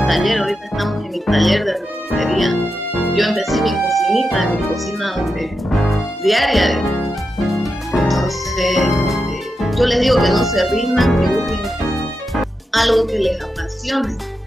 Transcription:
Already playing: C2 C3 D#3 G#3 C4 F#4 G#4 G#5
0.15 C#2 C#3 E3 G#3 C#4 D#4 E4
0.71 G#1 G#2 C#3 E3 G#3 C#4 D#4 E4
1.27 G#1 G#2 C3 D#3 G#3 C4 D#4 G#4
1.85 D#5
2.10 D#1 D#2 C3 D#3 G#3 C4 D#4 G#4
2.38 A#1 A#2 C#3 F3 A#3 C#4 F4 F5
2.93 F1 F2 C#3 F3 A#3 C#4 F4
3.47 D#2 D#3 G3 A#3 D#4 G4 G5
4.31 A#1 A#2 D#3 G3 A#3 D#4 G4 F5
4.59 D#2 D#3 G3 A#3 D#4 G4 D#5
5.15 A#1 A#2 D#3 G3 A#3 D#4 G4
5.50 F1
5.58 F#1
5.65 G1
5.71 G#1 G#2 D#3 G#3 C4 D#4 G#4 F5
6.53 D#1 D#2 D#3 G#3 C4 D#4 G#4 D#5
6.83 C#2 C#3 F3 G#3 C#4 F4 G#4 F5
7.14 G5
7.38 G#1 G#2 F3 G#3 C#4 F4 G#4
7.42 F5
7.71 G#5
7.93 C2 C3 F3 C4 D#4 F4 G#4
7.98 A#5
8.27 C6
8.76 C2 C3 F3 C4 D#4 F4 G#4
9.04 C#2 C#3 E3 G#3 C#4 E4 G#4
9.59 G#1 G#2 E3 G#3 C#4 E4 G#4
9.93 G1
10.01 G#1
10.08 A1
10.15 A#1 A#2 F3 A#3 C#4 G#4 F5
10.97 F1 F2 F3 A#3 C#4 G#4 C#5
11.24 D#2 D#3 G#3 C4 D#4 G#4 D#5
11.65 F5
11.79 D#2 D#3 A#3 C#4 D#4 G4 D#5
12.21 C#5
12.33 G#1 G#2 D#3 G#3 C4 D#4 G#4 C5

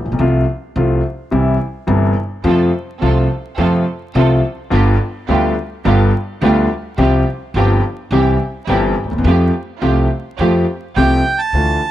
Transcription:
0.05 A#1
0.12 B1
0.19 C2 C3 F3 A3 F4
0.76 C2 C3 F3 A3 F4
1.31 C2 C3 E3 G3 E4
1.87 G1 G2 C3 E3 G3 E4
2.44 F2 C3 F3 A3 C4 F4 A4
3.01 C2 C3 F3 A3 C4 F4 A4
3.58 F2 C3 F3 A3 C4 F4 A4
4.15 C2 C3 F3 A3 C4 F4 A4
4.70 G1 G2 D3 G3 B3 F4 G4
5.28 D2 D3 G3 B3 F4 G4
5.85 G1 G2 D3 G3 B3 F4 G4
6.41 D2 D3 G3 B3 F4 G4
6.98 C2 C3 F3 G3 C4 F4 G4
7.54 G1 G2 F3 G3 C4 F4 G4
8.11 C2 C3 E3 G3 C4 E4 G4
8.67 G1 G2 E3 G3 C4 E4 G4
9.04 D2
9.11 D#2
9.18 E2
9.24 F2 F3 A3 C4 F4 G4
9.82 C2 C3 F3 A3 C4 F4 G4
10.38 F2 F3 A3 C4 F4 G4
10.96 C2 C3 F3 A3 C4 F4 G4 G5
11.38 A5
11.53 D2 D3 E3 A3 D4 F4

